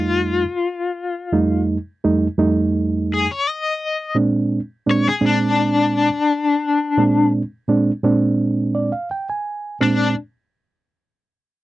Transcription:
Already playing: reed electric piano F2 G3 A3 D#4, overdriven electric guitar F4
1.32 reed electric piano F2 G3 A3 D#4
2.04 reed electric piano F2 G3 A3 D#4
2.38 reed electric piano F2 G3 A3 D#4
3.14 overdriven electric guitar G#4
3.31 overdriven electric guitar C#5
3.50 overdriven electric guitar D#5
4.15 reed electric piano A#2 G#3 C4 D4
4.86 reed electric piano A#2 G#3 C4 D4
4.91 overdriven electric guitar C#5
5.09 overdriven electric guitar G#4
5.21 reed electric piano A#2 G#3 C4 D4
5.26 overdriven electric guitar D4
6.97 reed electric piano A#2 G#3 C4 D4
7.68 reed electric piano A#2 G#3 C4 D4
8.03 reed electric piano A#2 G#3 C4 D4
8.75 reed electric piano D5
8.92 reed electric piano F5
9.11 reed electric piano G5
9.30 reed electric piano G#5
9.80 reed electric piano A#2 G#3 C4 D4, overdriven electric guitar D4

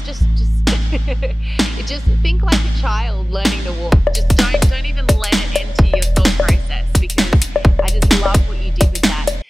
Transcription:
Already playing: 808-style bass F#1
0.20 808-style bass A1
0.67 snare
1.59 snare
2.06 808-style bass A1
2.52 snare
3.45 snare
3.92 808-style bass E1, kick
4.07 low woodblock
4.15 closed hi-hat
4.30 kick, closed hi-hat
4.39 snare
4.54 low woodblock
4.62 kick, closed hi-hat
5.09 kick, closed hi-hat, low woodblock
5.24 closed hi-hat
5.32 snare
5.56 closed hi-hat, low woodblock
5.79 808-style bass E1, kick
5.94 low woodblock
6.02 closed hi-hat
6.16 kick, closed hi-hat
6.25 snare
6.40 low woodblock
6.48 kick, closed hi-hat
6.95 kick, closed hi-hat
7.10 closed hi-hat
7.18 snare
7.33 kick
7.42 closed hi-hat
7.56 low woodblock
7.65 808-style bass E1, kick
7.79 low woodblock
7.88 closed hi-hat
8.02 kick, closed hi-hat
8.11 snare
8.26 low woodblock
8.34 kick, closed hi-hat
8.81 kick, closed hi-hat, low woodblock
8.95 closed hi-hat
9.03 snare
9.27 closed hi-hat, low woodblock

